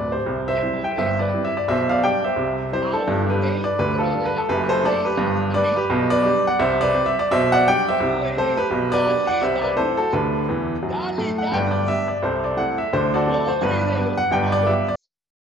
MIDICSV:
0, 0, Header, 1, 2, 480
1, 0, Start_track
1, 0, Key_signature, 0, "major"
1, 0, Tempo, 351700
1, 362, Time_signature, 4, 2, 24, 8
1, 8050, Key_signature, 1, "major"
1, 20415, End_track
2, 0, Start_track
2, 0, Title_t, "Grand piano"
2, 0, Program_c, 0, 0
2, 0, Note_on_c, 0, 26, 47
2, 0, Note_on_c, 0, 38, 46
2, 0, Note_on_c, 0, 71, 47
2, 0, Note_on_c, 0, 74, 73
2, 0, Note_on_c, 0, 91, 68
2, 151, Note_off_c, 0, 71, 0
2, 160, Note_off_c, 0, 74, 0
2, 165, Note_on_c, 0, 72, 65
2, 171, Note_off_c, 0, 91, 0
2, 192, Note_on_c, 0, 67, 43
2, 234, Note_off_c, 0, 38, 0
2, 238, Note_off_c, 0, 26, 0
2, 361, Note_on_c, 0, 36, 63
2, 363, Note_on_c, 0, 48, 55
2, 617, Control_c, 0, 64, 127
2, 626, Note_off_c, 0, 67, 0
2, 646, Note_off_c, 0, 72, 0
2, 653, Note_on_c, 0, 76, 78
2, 666, Note_on_c, 0, 72, 71
2, 770, Note_off_c, 0, 36, 0
2, 772, Note_off_c, 0, 48, 0
2, 849, Note_on_c, 0, 55, 44
2, 854, Control_c, 0, 64, 0
2, 858, Note_on_c, 0, 60, 44
2, 859, Note_on_c, 0, 64, 40
2, 1104, Note_off_c, 0, 72, 0
2, 1112, Note_off_c, 0, 55, 0
2, 1119, Note_off_c, 0, 60, 0
2, 1119, Note_off_c, 0, 64, 0
2, 1130, Note_off_c, 0, 76, 0
2, 1149, Note_on_c, 0, 79, 71
2, 1157, Note_on_c, 0, 76, 58
2, 1325, Note_off_c, 0, 76, 0
2, 1326, Note_on_c, 0, 31, 59
2, 1336, Note_off_c, 0, 79, 0
2, 1337, Note_on_c, 0, 43, 51
2, 1346, Note_on_c, 0, 76, 81
2, 1353, Note_on_c, 0, 72, 55
2, 1602, Note_off_c, 0, 72, 0
2, 1617, Note_off_c, 0, 76, 0
2, 1629, Note_on_c, 0, 74, 74
2, 1644, Note_on_c, 0, 71, 54
2, 1734, Note_off_c, 0, 31, 0
2, 1740, Note_off_c, 0, 43, 0
2, 1825, Note_on_c, 0, 55, 43
2, 1829, Note_on_c, 0, 60, 45
2, 1833, Note_on_c, 0, 64, 43
2, 1961, Note_off_c, 0, 71, 0
2, 1973, Note_on_c, 0, 76, 76
2, 1977, Note_off_c, 0, 74, 0
2, 2084, Note_off_c, 0, 55, 0
2, 2087, Note_off_c, 0, 60, 0
2, 2090, Note_off_c, 0, 64, 0
2, 2130, Note_off_c, 0, 76, 0
2, 2143, Note_on_c, 0, 74, 74
2, 2294, Note_on_c, 0, 35, 70
2, 2295, Note_off_c, 0, 74, 0
2, 2296, Note_on_c, 0, 47, 68
2, 2300, Note_on_c, 0, 76, 91
2, 2330, Note_on_c, 0, 72, 66
2, 2512, Control_c, 0, 64, 127
2, 2572, Note_off_c, 0, 72, 0
2, 2575, Note_off_c, 0, 76, 0
2, 2585, Note_on_c, 0, 77, 90
2, 2607, Note_on_c, 0, 74, 78
2, 2699, Note_off_c, 0, 35, 0
2, 2701, Note_off_c, 0, 47, 0
2, 2771, Note_off_c, 0, 74, 0
2, 2772, Note_on_c, 0, 55, 50
2, 2773, Note_on_c, 0, 62, 39
2, 2775, Note_off_c, 0, 77, 0
2, 2777, Note_on_c, 0, 67, 49
2, 2778, Note_on_c, 0, 79, 96
2, 2788, Control_c, 0, 64, 0
2, 2791, Note_on_c, 0, 74, 66
2, 3035, Note_off_c, 0, 55, 0
2, 3036, Note_off_c, 0, 62, 0
2, 3038, Note_off_c, 0, 67, 0
2, 3042, Note_off_c, 0, 74, 0
2, 3055, Note_off_c, 0, 79, 0
2, 3063, Note_on_c, 0, 76, 68
2, 3080, Note_on_c, 0, 72, 49
2, 3226, Note_on_c, 0, 36, 54
2, 3233, Note_on_c, 0, 48, 71
2, 3492, Control_c, 0, 64, 127
2, 3513, Note_off_c, 0, 72, 0
2, 3536, Note_off_c, 0, 76, 0
2, 3644, Note_off_c, 0, 36, 0
2, 3647, Note_off_c, 0, 48, 0
2, 3715, Note_on_c, 0, 55, 42
2, 3720, Note_on_c, 0, 60, 49
2, 3731, Note_on_c, 0, 72, 83
2, 3735, Note_on_c, 0, 64, 45
2, 3738, Note_on_c, 0, 67, 64
2, 3746, Control_c, 0, 64, 0
2, 3983, Note_off_c, 0, 55, 0
2, 3986, Note_off_c, 0, 60, 0
2, 3995, Note_off_c, 0, 67, 0
2, 3997, Note_off_c, 0, 64, 0
2, 4002, Note_on_c, 0, 69, 75
2, 4012, Note_off_c, 0, 72, 0
2, 4022, Note_on_c, 0, 62, 58
2, 4193, Note_on_c, 0, 31, 58
2, 4200, Note_on_c, 0, 43, 82
2, 4448, Control_c, 0, 64, 127
2, 4463, Note_off_c, 0, 62, 0
2, 4486, Note_off_c, 0, 69, 0
2, 4501, Note_on_c, 0, 71, 75
2, 4519, Note_on_c, 0, 67, 58
2, 4608, Note_off_c, 0, 31, 0
2, 4612, Note_off_c, 0, 43, 0
2, 4681, Note_on_c, 0, 55, 38
2, 4685, Note_on_c, 0, 62, 48
2, 4709, Control_c, 0, 64, 0
2, 4947, Note_off_c, 0, 55, 0
2, 4950, Note_off_c, 0, 62, 0
2, 4952, Note_off_c, 0, 67, 0
2, 4959, Note_off_c, 0, 71, 0
2, 4967, Note_on_c, 0, 74, 87
2, 4980, Note_on_c, 0, 71, 62
2, 5155, Note_off_c, 0, 71, 0
2, 5167, Note_off_c, 0, 74, 0
2, 5168, Note_on_c, 0, 50, 61
2, 5174, Note_on_c, 0, 38, 64
2, 5175, Note_on_c, 0, 71, 94
2, 5194, Note_on_c, 0, 67, 57
2, 5440, Note_on_c, 0, 69, 70
2, 5444, Note_off_c, 0, 67, 0
2, 5454, Note_off_c, 0, 71, 0
2, 5462, Note_on_c, 0, 65, 67
2, 5576, Note_off_c, 0, 50, 0
2, 5580, Note_off_c, 0, 38, 0
2, 5653, Note_on_c, 0, 55, 45
2, 5657, Note_on_c, 0, 62, 50
2, 5790, Note_off_c, 0, 65, 0
2, 5804, Note_off_c, 0, 69, 0
2, 5809, Note_on_c, 0, 71, 86
2, 5916, Note_off_c, 0, 55, 0
2, 5919, Note_off_c, 0, 62, 0
2, 5969, Note_off_c, 0, 71, 0
2, 5978, Note_on_c, 0, 69, 70
2, 6126, Note_on_c, 0, 42, 72
2, 6133, Note_off_c, 0, 69, 0
2, 6133, Note_on_c, 0, 71, 100
2, 6138, Note_on_c, 0, 30, 65
2, 6153, Note_on_c, 0, 67, 63
2, 6372, Control_c, 0, 64, 127
2, 6402, Note_on_c, 0, 72, 98
2, 6404, Note_off_c, 0, 67, 0
2, 6412, Note_on_c, 0, 69, 70
2, 6413, Note_off_c, 0, 71, 0
2, 6536, Note_off_c, 0, 42, 0
2, 6542, Note_off_c, 0, 30, 0
2, 6596, Note_off_c, 0, 69, 0
2, 6605, Note_off_c, 0, 72, 0
2, 6608, Note_on_c, 0, 57, 53
2, 6620, Note_on_c, 0, 62, 47
2, 6623, Note_on_c, 0, 74, 98
2, 6627, Control_c, 0, 64, 0
2, 6631, Note_on_c, 0, 69, 86
2, 6873, Note_off_c, 0, 57, 0
2, 6881, Note_off_c, 0, 62, 0
2, 6883, Note_off_c, 0, 69, 0
2, 6893, Note_on_c, 0, 71, 74
2, 6898, Note_off_c, 0, 74, 0
2, 6913, Note_on_c, 0, 67, 66
2, 7064, Note_on_c, 0, 43, 88
2, 7065, Note_on_c, 0, 31, 71
2, 7323, Control_c, 0, 64, 127
2, 7349, Note_off_c, 0, 67, 0
2, 7372, Note_off_c, 0, 71, 0
2, 7483, Note_off_c, 0, 43, 0
2, 7484, Note_off_c, 0, 31, 0
2, 7555, Note_on_c, 0, 55, 43
2, 7564, Note_on_c, 0, 74, 99
2, 7566, Note_on_c, 0, 67, 56
2, 7568, Note_on_c, 0, 62, 45
2, 7584, Control_c, 0, 64, 0
2, 7592, Note_on_c, 0, 71, 74
2, 7823, Note_off_c, 0, 55, 0
2, 7831, Note_off_c, 0, 67, 0
2, 7832, Note_off_c, 0, 62, 0
2, 7844, Note_off_c, 0, 71, 0
2, 7848, Note_off_c, 0, 74, 0
2, 7865, Note_on_c, 0, 71, 84
2, 7877, Note_on_c, 0, 67, 76
2, 8049, Note_on_c, 0, 35, 82
2, 8052, Note_on_c, 0, 47, 85
2, 8292, Control_c, 0, 64, 127
2, 8311, Note_off_c, 0, 67, 0
2, 8330, Note_off_c, 0, 71, 0
2, 8330, Note_on_c, 0, 74, 115
2, 8350, Note_on_c, 0, 71, 80
2, 8457, Note_off_c, 0, 35, 0
2, 8459, Note_off_c, 0, 47, 0
2, 8523, Note_on_c, 0, 55, 45
2, 8533, Note_on_c, 0, 62, 50
2, 8536, Note_on_c, 0, 67, 58
2, 8547, Control_c, 0, 64, 0
2, 8788, Note_off_c, 0, 71, 0
2, 8789, Note_off_c, 0, 55, 0
2, 8796, Note_off_c, 0, 62, 0
2, 8798, Note_off_c, 0, 67, 0
2, 8811, Note_off_c, 0, 74, 0
2, 8835, Note_on_c, 0, 78, 96
2, 8852, Note_on_c, 0, 74, 70
2, 9001, Note_on_c, 0, 36, 84
2, 9003, Note_on_c, 0, 76, 81
2, 9007, Note_on_c, 0, 48, 77
2, 9018, Note_off_c, 0, 74, 0
2, 9021, Note_off_c, 0, 78, 0
2, 9033, Note_on_c, 0, 72, 75
2, 9265, Control_c, 0, 64, 127
2, 9284, Note_off_c, 0, 72, 0
2, 9288, Note_off_c, 0, 76, 0
2, 9292, Note_on_c, 0, 74, 109
2, 9315, Note_on_c, 0, 71, 73
2, 9413, Note_off_c, 0, 36, 0
2, 9416, Note_off_c, 0, 48, 0
2, 9465, Note_on_c, 0, 55, 51
2, 9478, Note_on_c, 0, 60, 58
2, 9483, Note_on_c, 0, 67, 55
2, 9499, Control_c, 0, 64, 0
2, 9635, Note_on_c, 0, 76, 88
2, 9638, Note_off_c, 0, 71, 0
2, 9650, Note_off_c, 0, 74, 0
2, 9736, Note_off_c, 0, 55, 0
2, 9745, Note_off_c, 0, 60, 0
2, 9749, Note_off_c, 0, 67, 0
2, 9802, Note_off_c, 0, 76, 0
2, 9816, Note_on_c, 0, 74, 98
2, 9973, Note_off_c, 0, 74, 0
2, 9977, Note_on_c, 0, 47, 88
2, 9980, Note_on_c, 0, 35, 73
2, 9984, Note_on_c, 0, 76, 112
2, 9999, Note_on_c, 0, 72, 84
2, 10208, Control_c, 0, 64, 127
2, 10248, Note_off_c, 0, 72, 0
2, 10259, Note_off_c, 0, 76, 0
2, 10266, Note_on_c, 0, 78, 127
2, 10286, Note_on_c, 0, 74, 98
2, 10382, Note_off_c, 0, 47, 0
2, 10384, Note_off_c, 0, 35, 0
2, 10455, Note_off_c, 0, 74, 0
2, 10457, Note_off_c, 0, 78, 0
2, 10470, Control_c, 0, 64, 0
2, 10471, Note_on_c, 0, 55, 52
2, 10476, Note_on_c, 0, 62, 56
2, 10480, Note_on_c, 0, 79, 118
2, 10485, Note_on_c, 0, 67, 50
2, 10497, Note_on_c, 0, 74, 83
2, 10729, Note_off_c, 0, 55, 0
2, 10733, Note_off_c, 0, 62, 0
2, 10737, Note_off_c, 0, 74, 0
2, 10739, Note_off_c, 0, 67, 0
2, 10747, Note_off_c, 0, 79, 0
2, 10762, Note_on_c, 0, 76, 88
2, 10783, Note_on_c, 0, 72, 60
2, 10923, Note_on_c, 0, 36, 65
2, 10930, Note_on_c, 0, 48, 72
2, 11182, Control_c, 0, 64, 127
2, 11205, Note_off_c, 0, 72, 0
2, 11226, Note_off_c, 0, 76, 0
2, 11334, Note_off_c, 0, 36, 0
2, 11338, Note_off_c, 0, 48, 0
2, 11421, Control_c, 0, 64, 0
2, 11425, Note_on_c, 0, 57, 46
2, 11435, Note_on_c, 0, 60, 52
2, 11439, Note_on_c, 0, 67, 56
2, 11441, Note_on_c, 0, 72, 93
2, 11451, Note_on_c, 0, 69, 68
2, 11684, Note_off_c, 0, 57, 0
2, 11692, Note_off_c, 0, 60, 0
2, 11693, Note_off_c, 0, 67, 0
2, 11693, Note_off_c, 0, 69, 0
2, 11702, Note_on_c, 0, 71, 97
2, 11707, Note_off_c, 0, 72, 0
2, 11714, Note_on_c, 0, 67, 77
2, 11880, Note_on_c, 0, 47, 73
2, 11882, Note_on_c, 0, 35, 70
2, 12133, Control_c, 0, 64, 127
2, 12149, Note_off_c, 0, 67, 0
2, 12171, Note_on_c, 0, 74, 109
2, 12175, Note_off_c, 0, 71, 0
2, 12195, Note_on_c, 0, 71, 85
2, 12292, Note_off_c, 0, 47, 0
2, 12293, Note_off_c, 0, 35, 0
2, 12371, Note_on_c, 0, 59, 44
2, 12377, Note_on_c, 0, 62, 48
2, 12381, Note_on_c, 0, 67, 54
2, 12383, Control_c, 0, 64, 0
2, 12630, Note_off_c, 0, 71, 0
2, 12634, Note_off_c, 0, 59, 0
2, 12639, Note_off_c, 0, 62, 0
2, 12642, Note_off_c, 0, 67, 0
2, 12647, Note_off_c, 0, 74, 0
2, 12656, Note_on_c, 0, 78, 95
2, 12668, Note_on_c, 0, 74, 75
2, 12844, Note_off_c, 0, 74, 0
2, 12850, Note_on_c, 0, 36, 57
2, 12851, Note_off_c, 0, 78, 0
2, 12851, Note_on_c, 0, 48, 58
2, 12862, Note_on_c, 0, 76, 84
2, 12877, Note_on_c, 0, 72, 60
2, 13087, Control_c, 0, 64, 127
2, 13122, Note_on_c, 0, 74, 76
2, 13126, Note_off_c, 0, 72, 0
2, 13137, Note_off_c, 0, 76, 0
2, 13147, Note_on_c, 0, 71, 72
2, 13257, Note_off_c, 0, 36, 0
2, 13258, Note_off_c, 0, 48, 0
2, 13323, Note_off_c, 0, 71, 0
2, 13323, Note_on_c, 0, 57, 34
2, 13324, Note_off_c, 0, 74, 0
2, 13330, Note_on_c, 0, 72, 89
2, 13331, Note_on_c, 0, 60, 43
2, 13331, Note_on_c, 0, 64, 46
2, 13346, Note_on_c, 0, 69, 64
2, 13348, Control_c, 0, 64, 0
2, 13588, Note_off_c, 0, 57, 0
2, 13593, Note_off_c, 0, 69, 0
2, 13594, Note_off_c, 0, 60, 0
2, 13594, Note_off_c, 0, 64, 0
2, 13610, Note_off_c, 0, 72, 0
2, 13613, Note_on_c, 0, 69, 86
2, 13640, Note_on_c, 0, 66, 57
2, 13810, Note_off_c, 0, 66, 0
2, 13810, Note_off_c, 0, 69, 0
2, 13821, Note_on_c, 0, 38, 62
2, 13826, Note_on_c, 0, 50, 69
2, 13829, Note_on_c, 0, 71, 79
2, 13845, Note_on_c, 0, 67, 52
2, 14062, Control_c, 0, 64, 127
2, 14223, Note_off_c, 0, 38, 0
2, 14226, Note_off_c, 0, 50, 0
2, 14299, Control_c, 0, 64, 0
2, 14315, Note_on_c, 0, 40, 57
2, 14316, Note_on_c, 0, 52, 72
2, 14664, Note_off_c, 0, 40, 0
2, 14665, Note_off_c, 0, 52, 0
2, 14776, Note_on_c, 0, 54, 56
2, 14777, Note_on_c, 0, 42, 50
2, 15003, Control_c, 0, 64, 127
2, 15132, Note_off_c, 0, 42, 0
2, 15132, Note_off_c, 0, 54, 0
2, 15210, Note_off_c, 0, 67, 0
2, 15256, Note_off_c, 0, 71, 0
2, 15258, Note_on_c, 0, 45, 57
2, 15258, Note_on_c, 0, 57, 63
2, 15267, Control_c, 0, 64, 0
2, 15536, Note_on_c, 0, 78, 75
2, 15613, Note_off_c, 0, 45, 0
2, 15613, Note_off_c, 0, 57, 0
2, 15723, Note_on_c, 0, 43, 65
2, 15729, Note_off_c, 0, 78, 0
2, 15732, Note_on_c, 0, 31, 54
2, 15745, Note_on_c, 0, 79, 79
2, 15755, Note_on_c, 0, 74, 59
2, 15758, Note_on_c, 0, 71, 60
2, 15963, Note_off_c, 0, 74, 0
2, 15975, Control_c, 0, 64, 127
2, 15984, Note_on_c, 0, 74, 83
2, 16004, Note_off_c, 0, 71, 0
2, 16016, Note_off_c, 0, 79, 0
2, 16131, Note_off_c, 0, 43, 0
2, 16137, Note_off_c, 0, 31, 0
2, 16193, Note_off_c, 0, 74, 0
2, 16197, Note_on_c, 0, 59, 42
2, 16208, Note_on_c, 0, 62, 41
2, 16215, Note_on_c, 0, 67, 39
2, 16216, Note_on_c, 0, 76, 88
2, 16218, Control_c, 0, 64, 0
2, 16463, Note_off_c, 0, 59, 0
2, 16470, Note_off_c, 0, 62, 0
2, 16476, Note_off_c, 0, 67, 0
2, 16487, Note_on_c, 0, 74, 66
2, 16491, Note_off_c, 0, 76, 0
2, 16684, Note_off_c, 0, 74, 0
2, 16684, Note_on_c, 0, 48, 58
2, 16686, Note_on_c, 0, 36, 64
2, 16698, Note_on_c, 0, 72, 72
2, 16714, Note_on_c, 0, 67, 55
2, 16714, Note_on_c, 0, 69, 53
2, 16925, Control_c, 0, 64, 127
2, 16962, Note_off_c, 0, 67, 0
2, 16962, Note_off_c, 0, 69, 0
2, 16972, Note_off_c, 0, 72, 0
2, 16979, Note_on_c, 0, 74, 67
2, 17092, Note_off_c, 0, 48, 0
2, 17093, Note_off_c, 0, 36, 0
2, 17155, Note_on_c, 0, 57, 41
2, 17162, Note_on_c, 0, 78, 78
2, 17165, Note_on_c, 0, 60, 47
2, 17170, Note_off_c, 0, 74, 0
2, 17174, Note_on_c, 0, 64, 45
2, 17181, Control_c, 0, 64, 0
2, 17421, Note_off_c, 0, 57, 0
2, 17428, Note_off_c, 0, 60, 0
2, 17435, Note_off_c, 0, 64, 0
2, 17444, Note_off_c, 0, 78, 0
2, 17445, Note_on_c, 0, 76, 77
2, 17643, Note_off_c, 0, 76, 0
2, 17646, Note_on_c, 0, 38, 65
2, 17651, Note_on_c, 0, 50, 69
2, 17652, Note_on_c, 0, 72, 86
2, 17879, Control_c, 0, 64, 127
2, 17929, Note_off_c, 0, 72, 0
2, 17935, Note_on_c, 0, 74, 86
2, 17951, Note_on_c, 0, 69, 74
2, 17954, Note_on_c, 0, 66, 76
2, 18052, Note_off_c, 0, 38, 0
2, 18055, Note_off_c, 0, 50, 0
2, 18112, Note_off_c, 0, 66, 0
2, 18115, Note_on_c, 0, 57, 47
2, 18122, Note_on_c, 0, 60, 45
2, 18133, Note_on_c, 0, 66, 49
2, 18142, Control_c, 0, 64, 0
2, 18380, Note_off_c, 0, 57, 0
2, 18384, Note_off_c, 0, 69, 0
2, 18386, Note_off_c, 0, 60, 0
2, 18393, Note_off_c, 0, 66, 0
2, 18397, Note_on_c, 0, 72, 74
2, 18408, Note_off_c, 0, 74, 0
2, 18584, Note_on_c, 0, 31, 66
2, 18584, Note_on_c, 0, 43, 71
2, 18598, Note_off_c, 0, 72, 0
2, 18602, Note_on_c, 0, 71, 85
2, 18612, Note_on_c, 0, 67, 53
2, 18615, Note_on_c, 0, 62, 60
2, 18851, Control_c, 0, 64, 127
2, 18999, Note_off_c, 0, 31, 0
2, 18999, Note_off_c, 0, 43, 0
2, 19051, Note_off_c, 0, 62, 0
2, 19062, Note_on_c, 0, 55, 45
2, 19062, Note_on_c, 0, 59, 52
2, 19071, Note_on_c, 0, 62, 49
2, 19093, Control_c, 0, 64, 0
2, 19314, Note_off_c, 0, 67, 0
2, 19330, Note_off_c, 0, 59, 0
2, 19331, Note_off_c, 0, 55, 0
2, 19337, Note_off_c, 0, 62, 0
2, 19346, Note_on_c, 0, 78, 99
2, 19362, Note_off_c, 0, 71, 0
2, 19528, Note_on_c, 0, 31, 66
2, 19541, Note_on_c, 0, 43, 72
2, 19548, Note_on_c, 0, 79, 90
2, 19551, Note_off_c, 0, 78, 0
2, 19562, Note_on_c, 0, 74, 68
2, 19567, Note_on_c, 0, 71, 68
2, 19799, Control_c, 0, 64, 127
2, 19800, Note_off_c, 0, 74, 0
2, 19821, Note_on_c, 0, 74, 101
2, 19825, Note_off_c, 0, 71, 0
2, 19835, Note_off_c, 0, 79, 0
2, 19949, Note_off_c, 0, 31, 0
2, 19956, Note_off_c, 0, 43, 0
2, 20011, Note_on_c, 0, 55, 45
2, 20013, Note_on_c, 0, 59, 43
2, 20013, Note_on_c, 0, 65, 43
2, 20017, Note_on_c, 0, 76, 83
2, 20028, Note_off_c, 0, 74, 0
2, 20057, Control_c, 0, 64, 0
2, 20282, Note_off_c, 0, 55, 0
2, 20283, Note_off_c, 0, 59, 0
2, 20283, Note_off_c, 0, 65, 0
2, 20309, Note_off_c, 0, 76, 0
2, 20315, Note_on_c, 0, 74, 81
2, 20415, Note_off_c, 0, 74, 0
2, 20415, End_track
0, 0, End_of_file